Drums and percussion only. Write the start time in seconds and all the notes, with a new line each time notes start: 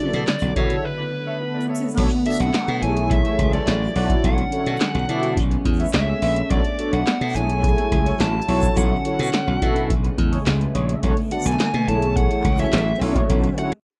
0.13 closed hi-hat
0.27 snare, clap, closed hi-hat
0.56 kick, closed hi-hat
0.70 closed hi-hat
1.97 kick, closed hi-hat, crash
2.12 closed hi-hat
2.26 closed hi-hat
2.40 closed hi-hat
2.54 snare, clap, closed hi-hat
2.68 closed hi-hat
2.83 closed hi-hat
2.97 closed hi-hat
3.11 kick, closed hi-hat
3.25 closed hi-hat
3.39 kick, closed hi-hat
3.53 closed hi-hat
3.67 snare, clap, closed hi-hat
3.96 open hi-hat
4.10 kick, closed hi-hat
4.24 kick, closed hi-hat
4.38 closed hi-hat
4.52 closed hi-hat
4.66 closed hi-hat
4.80 snare, clap, closed hi-hat
4.95 closed hi-hat
5.09 closed hi-hat
5.23 closed hi-hat
5.37 kick, closed hi-hat
5.51 closed hi-hat
5.65 kick, closed hi-hat
5.80 closed hi-hat
5.93 snare, clap, closed hi-hat
6.22 open hi-hat
6.36 closed hi-hat
6.50 kick, closed hi-hat
6.64 closed hi-hat
6.79 closed hi-hat
6.93 closed hi-hat
7.07 snare, clap, closed hi-hat
7.21 closed hi-hat
7.36 closed hi-hat
7.50 closed hi-hat
7.64 kick, closed hi-hat
7.78 closed hi-hat
7.92 kick, closed hi-hat
8.06 closed hi-hat
8.20 snare, clap, closed hi-hat
8.49 open hi-hat
8.62 kick, closed hi-hat
8.77 kick, closed hi-hat
9.05 closed hi-hat
9.19 closed hi-hat
9.33 snare, clap, closed hi-hat
9.62 kick, closed hi-hat
9.76 closed hi-hat
9.90 kick, closed hi-hat
10.04 closed hi-hat
10.18 kick, closed hi-hat
10.33 closed hi-hat
10.46 snare, clap, closed hi-hat
10.61 closed hi-hat
10.75 closed hi-hat
10.89 closed hi-hat
11.03 kick, closed hi-hat
11.17 closed hi-hat
11.31 closed hi-hat
11.46 closed hi-hat
11.60 snare, clap, closed hi-hat
11.74 closed hi-hat
11.88 closed hi-hat
12.02 closed hi-hat
12.16 kick, closed hi-hat
12.31 closed hi-hat
12.44 kick, closed hi-hat
12.59 closed hi-hat
12.73 snare, clap, closed hi-hat
13.01 open hi-hat
13.15 kick, closed hi-hat
13.30 kick, closed hi-hat
13.44 closed hi-hat
13.58 closed hi-hat